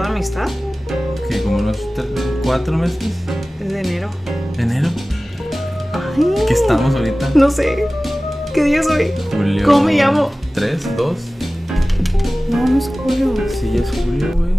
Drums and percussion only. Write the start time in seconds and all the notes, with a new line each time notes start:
0.04 ride
0.32 ride
0.46 snare, hi-hat pedal, ride
0.74 ride
0.89 ride
1.16 ride
1.31 snare, hi-hat pedal, ride
1.59 ride
1.73 ride
2.01 ride
2.16 snare, hi-hat pedal, ride
2.44 snare, ride
2.86 snare, ride
3.00 snare, hi-hat pedal, ride
3.28 snare, ride
3.43 ride
3.70 ride
3.84 snare, hi-hat pedal, ride
4.12 ride
4.26 ride
4.54 ride
4.68 hi-hat pedal
4.82 snare
4.96 snare
5.10 kick, crash
5.37 ride
5.52 snare, hi-hat pedal, ride
5.80 ride
5.94 ride
6.21 ride
6.36 snare, hi-hat pedal, ride
6.64 ride
6.78 ride
7.05 ride
7.20 snare, hi-hat pedal, ride
7.48 ride
7.62 ride
7.90 ride
8.04 snare, hi-hat pedal, ride
8.32 ride
8.47 ride
8.74 ride
8.89 snare, hi-hat pedal, ride
9.03 snare
9.16 snare, ride
9.31 ride
9.59 kick, ride
9.73 snare, hi-hat pedal, ride
10.01 ride
10.15 ride
10.42 kick, ride
10.56 snare, hi-hat pedal, ride
10.84 ride
10.98 ride
11.26 ride
11.40 snare, hi-hat pedal, ride
11.68 ride
11.82 ride
12.10 ride
12.24 snare, hi-hat pedal, ride
12.52 ride
12.67 ride
12.94 ride
13.08 snare, hi-hat pedal, ride
13.36 ride
13.50 ride
13.77 kick, ride
13.92 snare, hi-hat pedal, ride
14.20 ride